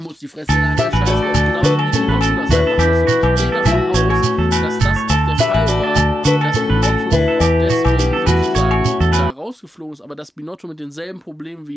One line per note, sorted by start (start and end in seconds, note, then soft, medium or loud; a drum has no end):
0.49 0.74 D2 medium
0.49 2.78 D3 medium
0.49 0.76 A4 medium
0.49 low agogo medium
0.49 shekere medium
0.78 1.92 F#4 medium
0.78 0.86 G4 medium
0.78 0.86 E5 medium
0.78 muted clean electric guitar stroke medium
0.78 shekere medium
0.93 1.18 A1 medium
0.93 1.20 B4 medium
0.93 low agogo medium
1.06 2.76 A3 medium
1.06 1.60 F#4 medium
1.06 1.63 A4 medium
1.06 1.60 D5 medium
1.06 shekere medium
1.23 1.34 A4 medium
1.34 1.48 D2 medium
1.34 1.63 A4 medium
1.34 low agogo medium
1.34 shekere medium
1.63 1.88 D3 loud
1.63 1.72 D4 medium
1.63 1.79 F#4 medium
1.63 2.79 A4 medium
1.63 1.73 B4 medium
1.63 shekere medium
1.79 2.07 A4 medium
1.79 low agogo medium
1.92 2.79 A2 medium
1.92 2.47 C#4 medium
1.92 2.21 F#4 medium
1.92 2.47 A4 medium
1.92 shekere medium
2.08 2.33 A1 medium
2.08 2.21 B4 medium
2.21 2.76 F#4 medium
2.21 2.49 A4 medium
2.21 low agogo medium
2.21 shekere soft
2.49 2.63 D#2 medium
2.49 2.76 D4 medium
2.49 3.33 E4 medium
2.49 2.65 F#4 medium
2.49 3.38 B4 medium
2.49 shekere medium
2.67 2.79 A4 medium
2.78 3.03 E2 medium
2.78 3.91 E3 medium
2.78 3.06 G4 medium
2.78 low agogo medium
2.78 shekere medium
3.07 3.36 E4 medium
3.07 3.22 F#4 medium
3.07 shekere medium
3.23 3.48 B1 medium
3.23 3.51 G4 medium
3.23 low agogo medium
3.37 3.94 G3 medium
3.37 3.64 B3 soft
3.37 3.64 E4 medium
3.37 3.67 G4 medium
3.37 shekere medium
3.52 3.64 A4 medium
3.65 3.79 B1 medium
3.65 4.77 A3 medium
3.65 3.91 E4 medium
3.65 4.77 F#4 medium
3.65 3.93 E5 medium
3.65 low agogo medium
3.65 shekere medium
3.94 4.19 A1 medium
3.94 5.10 A2 medium
3.94 4.51 A3 medium
3.94 4.22 C#4 medium
3.94 4.09 C#5 medium
3.94 shekere medium
4.10 4.37 C#5 medium
4.10 low agogo medium
4.23 4.52 C#4 soft
4.23 shekere medium
4.38 4.63 E2 medium
4.38 4.51 A4 medium
4.52 5.06 A3 medium
4.52 4.79 B4 medium
4.52 low agogo medium
4.52 shekere medium
4.80 4.94 F#1 medium
4.80 4.96 A4 medium
4.80 shekere medium
4.96 5.09 C#5 medium
5.09 5.34 D2 medium
5.09 7.40 D3 medium
5.09 5.37 A4 medium
5.09 low agogo medium
5.09 shekere medium
5.38 6.54 F#4 medium
5.38 5.66 G4 medium
5.38 5.53 B4 medium
5.38 5.68 E5 loud
5.38 shekere loud
5.54 5.79 A1 medium
5.54 5.81 B4 medium
5.54 low agogo medium
5.67 7.37 A3 medium
5.67 6.22 F#4 medium
5.67 6.24 A4 medium
5.67 6.21 D5 medium
5.67 shekere medium
5.83 5.95 A4 medium
5.96 6.10 D2 medium
5.96 6.23 A4 medium
5.96 low agogo medium
5.96 shekere medium
6.25 6.50 D3 loud
6.25 6.34 D4 medium
6.25 6.40 F#4 medium
6.25 7.40 A4 medium
6.25 6.34 B4 medium
6.25 shekere medium
6.41 6.68 A4 medium
6.41 low agogo medium
6.54 7.41 A2 medium
6.54 7.08 C#4 medium
6.54 6.83 F#4 medium
6.54 7.13 A4 medium
6.54 shekere loud
6.70 6.95 A1 medium
6.70 6.82 B4 medium
6.83 7.38 F#4 medium
6.83 7.10 A4 medium
6.83 low agogo medium
6.83 shekere medium
7.11 7.25 D2 medium
7.11 7.38 D4 medium
7.11 7.94 E4 medium
7.11 7.95 B4 medium
7.11 shekere medium
7.28 7.40 A4 medium
7.40 7.65 E2 medium
7.40 8.53 E3 medium
7.40 7.68 G4 medium
7.40 low agogo medium
7.40 shekere medium
7.70 7.98 E4 medium
7.70 7.84 F#4 medium
7.70 shekere medium
7.85 8.10 B1 medium
7.85 8.12 G4 medium
7.85 low agogo medium
7.85 shekere soft
7.98 8.56 G3 medium
7.98 8.25 B3 medium
7.98 8.27 E4 medium
7.98 8.28 G4 medium
7.98 shekere medium
8.13 8.26 A4 medium
8.26 8.40 E2 medium
8.26 9.30 A3 medium
8.26 8.53 E4 medium
8.26 9.30 F#4 medium
8.26 8.54 B4 medium
8.26 low agogo medium
8.26 shekere medium
8.43 shekere soft
8.55 8.81 A1 medium
8.55 9.30 A2 medium
8.55 8.70 C#5 medium
8.55 shekere medium
8.71 8.98 C#5 medium
8.71 low agogo medium
8.85 9.13 C#4 soft
8.85 shekere medium
9.00 9.25 E2 medium
9.00 9.12 A4 medium
9.00 shekere soft
9.13 9.30 A3 medium
9.13 9.30 C#4 soft
9.13 9.30 B4 medium
9.13 low agogo medium
9.13 shekere medium